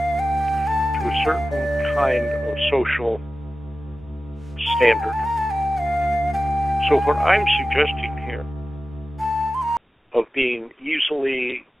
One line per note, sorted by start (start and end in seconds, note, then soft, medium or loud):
0.00 4.05 D2 medium
0.00 0.21 F5 medium
0.19 0.69 G5 medium
0.67 0.94 A5 loud
0.94 1.02 A5 medium
1.01 1.27 G5 medium
1.25 1.50 F5 medium
1.51 2.70 D5 medium
4.06 9.77 D2 medium
4.67 4.85 A#5 medium
4.83 5.01 A5 medium
5.00 5.15 G5 medium
5.13 5.27 A5 medium
5.25 5.39 A#5 medium
5.38 5.52 A5 medium
5.50 5.80 G5 medium
5.78 6.31 F5 medium
6.33 7.02 G5 medium
7.02 7.21 G#5 medium
7.21 7.42 G5 medium
7.42 7.60 G#5 medium
7.60 8.29 G5 medium
9.19 9.56 A5 medium
9.54 9.64 C6 medium
9.62 9.77 A#5 medium